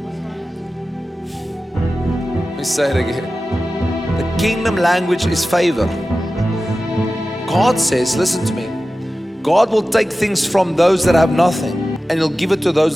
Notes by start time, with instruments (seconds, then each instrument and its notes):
1.76 double bass section E1, cello section E2, viola section E3, violin section E4 G4
2.06 cello section E2, viola section B3
2.35 cello section E2, viola section G3
2.93 cello section E2, viola section E3
3.51 cello section E2, viola section G3
3.80 cello section E2, viola section B3
4.09 double bass section E1, cello section E2, viola section E3
4.37 cello section E2, viola section B3
4.66 cello section E2, viola section G3
5.23 cello section E2, viola section E3
5.80 cello section E2, viola section G3
6.10 cello section E2, viola section B3
6.37 double bass section A1, cello section A2, viola section E3, violin section E4 A4
6.67 cello section A2, viola section B3
6.96 cello section A2, viola section A3
7.54 cello section A2, viola section E3
8.12 cello section A2, viola section A3
8.41 cello section A2, viola section B3
11.04 double bass section E1, cello section E2, violin section G3 G4, french horn section G3 B3, viola section B3